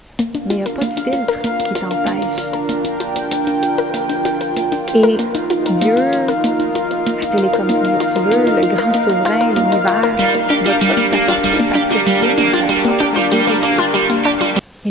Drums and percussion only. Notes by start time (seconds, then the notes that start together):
0.19 closed hi-hat
0.35 closed hi-hat
0.50 closed hi-hat
0.66 closed hi-hat
0.81 closed hi-hat
0.97 closed hi-hat
1.13 closed hi-hat
1.28 closed hi-hat
1.44 closed hi-hat
1.60 closed hi-hat
1.75 closed hi-hat
1.91 closed hi-hat
2.07 closed hi-hat
2.22 closed hi-hat
2.38 closed hi-hat
2.53 closed hi-hat
2.69 closed hi-hat
2.85 closed hi-hat
3.00 closed hi-hat
3.16 closed hi-hat
3.31 closed hi-hat
3.47 closed hi-hat
3.63 closed hi-hat
3.78 closed hi-hat
3.94 closed hi-hat
4.09 closed hi-hat
4.25 closed hi-hat
4.41 closed hi-hat
4.56 closed hi-hat
4.72 closed hi-hat
4.88 closed hi-hat
5.03 closed hi-hat
5.19 closed hi-hat
5.35 closed hi-hat
5.50 closed hi-hat
5.66 closed hi-hat
5.81 closed hi-hat
5.97 closed hi-hat
6.13 closed hi-hat
6.28 closed hi-hat
6.44 closed hi-hat
6.60 closed hi-hat
6.75 closed hi-hat
6.91 closed hi-hat
7.07 closed hi-hat
7.22 closed hi-hat
7.38 closed hi-hat
7.53 closed hi-hat
7.69 closed hi-hat
7.85 closed hi-hat
8.00 closed hi-hat
8.16 closed hi-hat
8.31 closed hi-hat
8.47 closed hi-hat
8.63 closed hi-hat
8.78 closed hi-hat
8.94 closed hi-hat
9.10 closed hi-hat
9.25 closed hi-hat
9.41 closed hi-hat
9.56 closed hi-hat
9.72 closed hi-hat
9.88 closed hi-hat
10.03 closed hi-hat
10.19 closed hi-hat
10.35 closed hi-hat
10.50 closed hi-hat
10.66 closed hi-hat
10.81 closed hi-hat
10.97 closed hi-hat
11.13 closed hi-hat
11.28 closed hi-hat
11.44 closed hi-hat
11.60 closed hi-hat
11.75 closed hi-hat
11.91 closed hi-hat
12.07 closed hi-hat
12.22 closed hi-hat
12.38 closed hi-hat
12.53 closed hi-hat
12.69 closed hi-hat
12.85 closed hi-hat
13.00 closed hi-hat
13.16 closed hi-hat
13.32 closed hi-hat
13.47 closed hi-hat
13.63 closed hi-hat
13.78 closed hi-hat
13.94 closed hi-hat
14.10 closed hi-hat
14.25 closed hi-hat
14.41 closed hi-hat